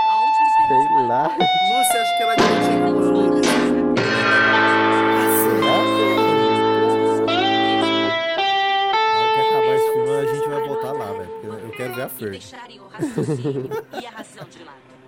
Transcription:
Already playing: overdriven electric guitar A5
1.40 overdriven electric guitar F#5
1.90 overdriven electric guitar F5
2.36 tine electric piano A#1, tonewheel organ C4 D4 F4 G#4, kick, snare, closed hi-hat
3.43 tine electric piano E2, snare, closed hi-hat
3.96 tine electric piano A2, tonewheel organ A3 C#4 E4 G4, kick, crash
4.53 overdriven electric guitar A4
5.62 overdriven electric guitar C5
6.17 overdriven electric guitar A4
7.28 overdriven electric guitar G4
7.82 overdriven electric guitar E4
8.38 overdriven electric guitar G4
8.93 overdriven electric guitar A4

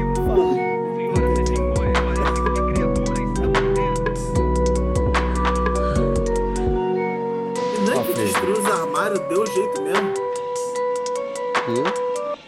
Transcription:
Already playing: 808-style bass F#1, synth keys C#3 F#3 A#3 F#4 A#4, ambient pad C#3 A#3 F#4, vibraphone A#4 A#5
0.16 vibraphone F#4 F#5, closed hi-hat
0.26 808-style bass F#1
0.35 vibraphone F#4 F#5, flute A#5
0.56 vibraphone A#4 A#5, flute F#5
1.10 synth keys D3 F#3
1.15 808-style bass B1, ambient pad D3 B3, synth keys B3 F#4, vibraphone B4 B5, closed hi-hat
1.21 synth keys B4
1.36 closed hi-hat
1.46 closed hi-hat
1.55 vibraphone C#5 C#6, closed hi-hat
1.76 808-style bass B1, vibraphone B4 B5, closed hi-hat
1.86 808-style bass B1
1.96 clap, closed hi-hat
2.15 vibraphone B4 B5, flute D6, closed hi-hat
2.26 clap
2.36 closed hi-hat
2.46 cross-stick
2.55 vibraphone D5 D6, closed hi-hat
2.71 synth keys D3 G3
2.75 808-style bass E1, ambient pad E3 D4 G4, synth keys B3 E4, vibraphone C#5 C#6, closed hi-hat
2.81 synth keys B4
2.96 808-style bass E1, closed hi-hat
3.06 vibraphone B4 B5, closed hi-hat
3.16 closed hi-hat
3.35 808-style bass B1, vibraphone G4 G5, closed hi-hat
3.46 808-style bass E1
3.56 vibraphone G4 G5, clap, closed hi-hat
3.75 vibraphone B4 B5, flute B5, closed hi-hat
3.96 closed hi-hat
4.06 cross-stick
4.16 open hi-hat
4.30 synth keys D3 F#3
4.35 808-style bass B1, ambient pad F#3 B4, synth keys B3 F#4, vibraphone B4 B5, closed hi-hat
4.41 synth keys B4
4.56 closed hi-hat
4.66 closed hi-hat
4.76 vibraphone C#5 C#6, closed hi-hat
4.96 808-style bass B1, vibraphone B4 B5, closed hi-hat
5.06 808-style bass B1
5.16 clap, closed hi-hat
5.35 vibraphone B4 B5, flute D6, closed hi-hat
5.46 clap
5.56 closed hi-hat
5.66 cross-stick
5.75 vibraphone D5 D6, closed hi-hat
5.90 synth keys C#3 F#3
5.96 808-style bass F#1, ambient pad F#3 C#4 A#4, synth keys A#3 F#4, vibraphone C#5 C#6, closed hi-hat
6.01 synth keys A#4
6.16 808-style bass F#1, closed hi-hat
6.26 vibraphone A#4 A#5, closed hi-hat
6.36 closed hi-hat
6.56 vibraphone F#4 F#5, closed hi-hat
6.66 808-style bass F#1
6.75 vibraphone F#4 F#5, flute A#5
6.96 vibraphone A#4 A#5, flute F#5
7.55 vibraphone B4 B5, closed hi-hat, downlifter
7.76 closed hi-hat
7.86 closed hi-hat
7.95 vibraphone C#5 C#6, closed hi-hat
8.16 vibraphone B4 B5, closed hi-hat
8.36 clap, closed hi-hat
8.55 vibraphone B4 B5, closed hi-hat
8.66 clap
8.76 closed hi-hat
8.95 vibraphone D5 D6, closed hi-hat
9.15 vibraphone C#5 C#6, closed hi-hat
9.36 closed hi-hat
9.46 vibraphone B4 B5, closed hi-hat
9.56 closed hi-hat
9.75 vibraphone G4 G5, closed hi-hat
9.96 vibraphone G4 G5, clap, closed hi-hat
10.16 vibraphone B4 B5, closed hi-hat
10.36 closed hi-hat
10.56 open hi-hat
10.75 vibraphone B4 B5, closed hi-hat
10.96 closed hi-hat
11.06 closed hi-hat
11.15 vibraphone C#5 C#6, closed hi-hat
11.36 vibraphone B4 B5, closed hi-hat
11.56 clap, closed hi-hat
11.76 vibraphone B4 B5, closed hi-hat
11.86 clap
11.96 closed hi-hat
12.15 vibraphone D5 D6, closed hi-hat

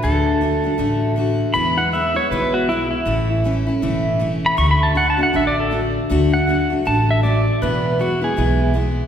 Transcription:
0.03 upright bass D2, steel-string acoustic guitar D3 A3 D4 F#4, pedal steel guitar A4
0.41 steel-string acoustic guitar D3 A3 D4 F#4
0.64 steel-string acoustic guitar A3 D4 F#4
0.78 upright bass A1, steel-string acoustic guitar D3 A3 D4 F#4
1.16 steel-string acoustic guitar D3 A3 D4 F#4
1.53 steel-string acoustic guitar E2 B2 E3 G#3 B3 E4, upright bass E2, pedal steel guitar B5
1.77 steel-string acoustic guitar E3 G#3 B3 E4, pedal steel guitar F#5
1.92 steel-string acoustic guitar E3 G#3 B3 E4, pedal steel guitar E5
2.14 steel-string acoustic guitar E3 G#3 B3 E4, pedal steel guitar C#5
2.31 upright bass B1, steel-string acoustic guitar E2 B2 E3 G#3 B3 E4, pedal steel guitar B4
2.54 pedal steel guitar F#4
2.69 steel-string acoustic guitar E3 G#3 B3 E4, pedal steel guitar E4
2.91 pedal steel guitar E4
3.06 upright bass A1, steel-string acoustic guitar A2 E3 A3 C#4 E4
3.44 steel-string acoustic guitar E3 A3 C#4 E4
3.67 steel-string acoustic guitar A3 C#4 E4
3.82 upright bass E1, steel-string acoustic guitar A2 E3 A3 C#4 E4
4.19 steel-string acoustic guitar E3 A3 C#4 E4
4.46 pedal steel guitar B5
4.57 upright bass D2, steel-string acoustic guitar D3 A3 D4 F#4, pedal steel guitar C#6
4.71 pedal steel guitar B5
4.83 pedal steel guitar A5
4.95 steel-string acoustic guitar D3 A3 D4 F#4, pedal steel guitar F#5
5.10 pedal steel guitar A5
5.17 steel-string acoustic guitar A3 D4 F#4
5.23 pedal steel guitar F#5
5.33 upright bass A1, steel-string acoustic guitar D3 A3 D4 F#4, pedal steel guitar E5
5.47 pedal steel guitar D5
5.60 pedal steel guitar A4
5.71 steel-string acoustic guitar D3 A3 D4 F#4
6.10 upright bass D2, steel-string acoustic guitar D3 A3 D4 F#4
6.33 steel-string acoustic guitar A3 D4 F#4, pedal steel guitar F#5
6.47 steel-string acoustic guitar D3 A3 D4 F#4
6.70 steel-string acoustic guitar A3 D4 F#4
6.85 upright bass A1, steel-string acoustic guitar D3 A3 D4 F#4, pedal steel guitar A5
7.11 pedal steel guitar E5
7.23 steel-string acoustic guitar D3 A3 D4 F#4, pedal steel guitar D5
7.62 steel-string acoustic guitar E2 B2 E3 G#3 B3 E4, upright bass E2, pedal steel guitar B4
7.99 steel-string acoustic guitar E3 G#3 B3 E4, pedal steel guitar F#4
8.21 steel-string acoustic guitar E3 G#3 B3 E4, pedal steel guitar G#4
8.37 upright bass B1, steel-string acoustic guitar E2 B2 E3 G#3 B3 E4
8.74 steel-string acoustic guitar E3 G#3 B3 E4

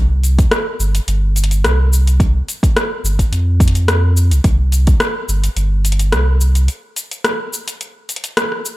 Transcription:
Already playing: sub bass C2
0.23 closed hi-hat, shaker
0.39 kick, closed hi-hat, shaker
0.51 cross-stick, closed hi-hat, shaker
0.79 sub bass G1, shaker
0.95 closed hi-hat, shaker
1.07 sub bass G1, closed hi-hat, shaker
1.36 closed hi-hat, shaker
1.44 closed hi-hat
1.51 closed hi-hat, shaker
1.64 sub bass C2, cross-stick, closed hi-hat, shaker
1.93 shaker
2.07 closed hi-hat, shaker
2.20 kick, closed hi-hat, shaker
2.48 closed hi-hat, shaker
2.63 kick, closed hi-hat, shaker
2.77 cross-stick, closed hi-hat, shaker
3.04 sub bass G1, shaker
3.19 kick, closed hi-hat, shaker
3.32 sub bass F2, closed hi-hat, shaker
3.60 kick, closed hi-hat, shaker
3.68 closed hi-hat
3.75 closed hi-hat, shaker
3.88 cross-stick, closed hi-hat, shaker
4.17 shaker
4.31 sub bass C2, closed hi-hat, shaker
4.44 sub bass C2, kick, closed hi-hat, shaker
4.72 closed hi-hat, shaker
4.87 kick, closed hi-hat, shaker
5.00 cross-stick, closed hi-hat, shaker
5.28 sub bass G1, shaker
5.44 closed hi-hat, shaker
5.56 sub bass G1, closed hi-hat, shaker
5.85 closed hi-hat, shaker
5.92 closed hi-hat
5.99 closed hi-hat, shaker
6.12 sub bass C2, cross-stick, closed hi-hat, shaker
6.41 shaker
6.55 closed hi-hat, shaker
6.68 closed hi-hat, shaker
6.96 closed hi-hat, shaker
7.11 closed hi-hat, shaker
7.25 cross-stick, closed hi-hat, shaker
7.53 shaker
7.68 closed hi-hat, shaker
7.81 closed hi-hat, shaker
8.09 closed hi-hat, shaker
8.16 closed hi-hat
8.24 closed hi-hat, shaker
8.37 cross-stick, closed hi-hat, shaker
8.52 cross-stick
8.65 shaker

